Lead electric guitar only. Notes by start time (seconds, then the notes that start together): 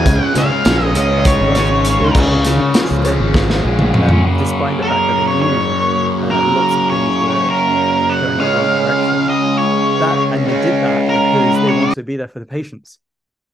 Already playing: G#5
0.24 F#5
0.38 F5
0.85 D#5
0.97 D#5
1.27 C#5
4.83 A#4
5.28 C#5
5.42 C#5
6.31 A#4
6.90 C#5
7.50 A#4
8.10 F#5
8.40 F5
9.29 D#5
9.57 C#5
11.09 A#4
11.55 B4
11.67 C#5
11.83 D#5